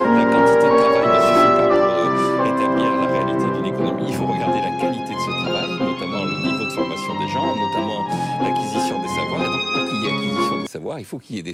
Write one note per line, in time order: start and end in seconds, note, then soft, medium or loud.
0.03 0.31 A#1 medium
0.03 1.05 A#2 medium
0.03 0.31 A#2 medium
0.03 2.01 G3 medium
0.03 1.05 C#4 medium
0.03 0.36 G4 medium
0.03 0.70 A#4 medium
0.03 0.71 A#4 medium
0.03 0.72 A#5 loud
0.20 1.18 G3 medium
0.29 0.95 C#4 medium
0.35 0.45 A#3 medium
0.35 0.45 C#4 medium
0.35 0.44 G4 medium
0.35 1.03 A#4 loud
0.35 0.54 C#5 medium
0.47 0.78 G4 medium
0.55 0.71 C#5 medium
0.63 1.05 C#6 medium
0.71 0.79 A#3 medium
0.71 0.79 C#4 medium
0.71 0.79 G4 medium
0.71 1.05 C#5 medium
0.71 1.03 C#5 medium
0.71 0.87 C#5 medium
0.71 1.02 C#6 medium
0.79 1.44 G4 medium
0.88 1.05 C#5 medium
0.96 1.05 C#4 medium
1.03 1.30 B1 medium
1.03 1.30 B2 medium
1.03 2.07 B2 medium
1.03 2.06 F4 medium
1.03 1.35 A4 medium
1.03 1.69 E5 loud
1.03 1.73 E5 loud
1.03 1.71 E6 loud
1.11 2.06 F3 medium
1.19 2.20 G3 medium
1.28 1.96 F4 soft
1.33 1.43 F3 medium
1.33 1.43 D4 medium
1.33 1.88 G4 medium
1.33 1.44 G4 medium
1.33 1.87 D5 medium
1.45 1.79 G4 medium
1.53 1.70 F5 medium
1.62 2.06 D6 medium
1.70 1.78 F3 medium
1.70 1.78 D4 medium
1.70 1.79 G4 medium
1.70 2.03 D5 medium
1.70 2.05 D5 medium
1.70 2.06 F5 soft
1.70 2.01 D6 medium
1.80 2.47 G4 medium
1.88 2.06 D5 medium
1.97 2.06 F4 medium
2.01 2.34 C2 medium
2.01 2.34 C3 medium
2.01 2.10 C3 soft
2.01 3.09 C3 medium
2.01 3.93 G3 medium
2.01 3.97 E4 medium
2.01 2.36 G4 medium
2.01 2.39 D5 medium
2.01 2.42 D5 medium
2.01 2.41 D6 medium
2.11 2.18 C3 soft
2.11 3.18 C4 soft
2.20 2.26 C3 soft
2.20 3.25 G3 soft
2.30 3.01 E4 soft
2.36 2.43 C3 soft
2.36 2.46 E3 medium
2.36 2.46 C4 medium
2.36 3.05 C4 medium
2.36 2.46 G4 medium
2.36 2.93 C5 medium
2.36 3.97 C6 medium
2.40 2.52 C3 soft
2.40 3.97 C5 medium
2.40 3.98 C5 medium
2.49 2.84 G4 medium
2.53 2.60 C3 soft
2.58 2.68 C3 soft
2.58 2.75 E5 medium
2.67 2.76 C3 soft
2.67 3.70 C6 medium
2.75 2.83 C3 soft
2.75 2.83 E3 medium
2.75 2.83 C4 medium
2.75 2.84 G4 medium
2.75 3.61 E5 soft
2.84 2.91 C3 soft
2.84 3.52 G4 soft
2.92 2.99 C3 medium
2.92 3.43 C5 medium
3.00 3.07 C3 medium
3.00 3.34 E4 soft
3.07 3.38 C2 medium
3.07 3.14 C3 medium
3.07 4.15 C3 medium
3.07 3.39 C3 medium
3.07 3.43 E4 medium
3.15 3.21 C3 medium
3.15 6.14 C4 soft
3.22 3.29 C3 medium
3.22 4.15 G3 soft
3.30 3.37 C3 medium
3.35 3.45 C3 medium
3.35 4.04 E4 soft
3.43 3.53 C3 medium
3.43 3.52 E3 medium
3.43 3.52 C4 medium
3.43 4.13 G4 medium
3.43 3.51 G4 medium
3.43 3.96 C5 medium
3.54 3.61 C3 medium
3.54 3.87 G4 medium
3.62 3.69 C3 medium
3.62 3.79 E5 medium
3.71 3.77 C3 medium
3.71 7.61 C6 soft
3.78 3.85 C3 medium
3.78 3.88 E3 medium
3.78 3.88 C4 medium
3.78 3.87 G4 soft
3.78 4.15 E5 soft
3.86 3.93 C3 loud
3.86 4.15 G4 soft
3.94 4.00 C3 medium
3.94 4.46 C5 soft
4.02 4.09 C3 medium
4.02 4.15 E4 soft
4.13 4.41 F1 medium
4.13 5.12 F2 medium
4.13 4.60 F2 medium
4.13 4.41 F2 medium
4.13 5.09 G#5 medium
4.29 4.96 G#3 soft
4.46 4.54 C4 soft
4.46 4.55 F4 soft
4.46 4.55 G#4 soft
4.46 4.80 C5 soft
4.46 4.55 C5 soft
4.64 5.63 G#4 soft
4.80 4.89 C4 soft
4.80 4.88 F4 medium
4.80 4.90 G#4 medium
4.80 5.46 C5 soft
4.80 4.90 C5 soft
4.97 5.96 G#3 soft
5.13 5.40 F1 medium
5.13 6.14 F2 medium
5.13 5.41 F2 medium
5.13 5.29 C6 medium
5.29 6.14 C3 soft
5.29 5.46 D#6 medium
5.45 5.53 C4 soft
5.45 5.54 F4 soft
5.45 5.54 G#4 soft
5.45 5.80 C5 soft
5.45 5.55 C5 soft
5.45 5.63 F6 medium
5.63 6.14 G#4 soft
5.63 5.80 D#6 medium
5.80 5.88 C4 soft
5.80 5.88 F4 soft
5.80 5.88 G#4 soft
5.80 5.89 C5 medium
5.80 6.44 C5 soft
5.80 5.97 C6 medium
5.97 6.14 G#3 soft
5.97 6.13 C#6 medium
6.12 6.39 G1 medium
6.12 6.39 G2 medium
6.12 7.09 G2 medium
6.12 6.78 E6 medium
6.29 6.94 G3 soft
6.44 6.52 C4 medium
6.44 6.52 E4 medium
6.44 6.53 G4 soft
6.44 6.53 C5 soft
6.44 6.77 C5 soft
6.61 7.60 G4 soft
6.78 6.86 C4 soft
6.78 6.86 E4 soft
6.78 6.86 G4 soft
6.78 6.86 C5 medium
6.78 7.42 C5 soft
6.78 7.09 C6 medium
6.95 7.93 G3 soft
7.09 7.37 G1 medium
7.09 7.37 G2 medium
7.09 8.10 G2 medium
7.09 8.09 A#5 medium
7.26 8.10 E3 soft
7.42 7.50 C4 soft
7.42 7.50 E4 soft
7.42 7.50 G4 soft
7.42 7.50 C5 soft
7.42 7.77 C5 medium
7.61 8.11 G4 medium
7.76 7.84 C4 soft
7.76 7.84 E4 medium
7.76 7.86 G4 soft
7.76 7.85 C5 soft
7.76 8.41 C5 soft
7.94 8.10 G3 soft
8.08 8.35 F1 medium
8.08 8.35 F2 medium
8.08 9.07 F2 medium
8.08 9.05 G#5 medium
8.25 8.91 G#3 soft
8.40 8.48 C4 medium
8.40 8.48 F4 soft
8.40 8.50 G#4 soft
8.40 8.50 C5 soft
8.40 8.74 C5 soft
8.58 9.55 G#4 soft
8.75 8.83 C4 medium
8.75 8.83 F4 medium
8.75 8.83 G#4 medium
8.75 9.38 C5 soft
8.75 8.83 C5 medium
8.92 9.88 G#3 soft
9.07 9.33 F1 medium
9.07 9.33 F2 medium
9.07 10.06 F2 medium
9.07 9.39 C6 medium
9.23 10.06 C3 soft
9.39 9.47 C4 medium
9.39 9.47 F4 medium
9.39 9.47 G#4 soft
9.39 9.72 C5 soft
9.39 9.48 C5 soft
9.39 10.03 D#6 loud
9.57 10.54 G#4 medium
9.74 9.82 C4 medium
9.74 9.82 F4 medium
9.74 9.82 G#4 medium
9.74 10.06 C5 soft
9.74 9.82 C5 medium
9.89 10.20 G#3 medium
10.05 10.31 C#2 medium
10.05 10.31 C#3 medium
10.05 10.67 C#3 medium
10.05 10.67 C#6 medium
10.21 10.67 G#3 soft
10.37 10.45 A#3 medium
10.37 10.45 F4 medium
10.37 10.46 G#4 soft
10.37 10.67 A#4 medium
10.37 10.46 C#5 medium
10.55 10.67 G#4 medium